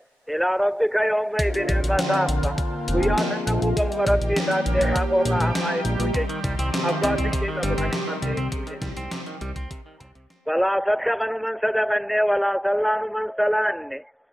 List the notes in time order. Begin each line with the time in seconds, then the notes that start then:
1.39 D3 A#3 C4 F4, kick, closed hi-hat
1.54 closed hi-hat
1.69 A#1, kick, closed hi-hat
1.84 A#1, closed hi-hat
1.99 snare, closed hi-hat
2.14 closed hi-hat
2.28 A#1, closed hi-hat
2.43 A#1, kick, closed hi-hat
2.58 kick, closed hi-hat
2.88 F1, closed hi-hat
3.03 F1, closed hi-hat
3.18 snare, closed hi-hat
3.47 A#1, closed hi-hat
3.62 A#1, closed hi-hat
3.77 D#3 G3 G4, kick, closed hi-hat
3.92 closed hi-hat
4.06 A#1, kick, closed hi-hat
4.21 A#1, closed hi-hat
4.36 snare, closed hi-hat
4.51 closed hi-hat
4.66 A#1, closed hi-hat
4.81 A#1, closed hi-hat
4.96 kick, closed hi-hat
5.25 A#1, closed hi-hat
5.40 A#1, closed hi-hat
5.55 snare, closed hi-hat
5.85 A#1, closed hi-hat
6.00 A#1, closed hi-hat
6.14 C3 C4, kick, closed hi-hat
6.29 D#3, closed hi-hat
6.44 C2 G3, kick, closed hi-hat
6.59 C2 C4, closed hi-hat
6.74 C3, snare, closed hi-hat
6.89 D#3, closed hi-hat
7.04 C2 G3, closed hi-hat
7.18 C2 C4, kick, closed hi-hat
7.33 C3, kick, closed hi-hat
7.48 D#3
7.63 G1 G3, closed hi-hat
7.78 G1 C4, closed hi-hat
7.93 C3, snare, closed hi-hat
8.08 D#3
8.22 C2 G3, closed hi-hat
8.37 C2 C4, closed hi-hat
8.52 C3, kick, closed hi-hat
8.67 D#3, closed hi-hat
8.82 C2 G3, kick, snare, closed hi-hat
8.97 C2 C4, closed hi-hat
9.11 C3, snare, closed hi-hat
9.26 D#3, closed hi-hat
9.41 C2 G3, closed hi-hat
9.56 C2 C4, kick, closed hi-hat
9.71 C3, kick, closed hi-hat
9.86 D#3
10.00 C2 C4, kick, closed hi-hat
10.15 C2 C3, closed hi-hat
10.30 C4, snare, closed hi-hat
10.45 G3
10.60 C2 G3, closed hi-hat
10.75 C2 G3, closed hi-hat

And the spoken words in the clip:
إلى ربك يومئذ المساق. بيات النمو قوم ربي سات ما قوقا هما إدو جج أباسن كي قبو خنين قمنا إدو جج فلا صدقن من صدقن ولا صلان من صلان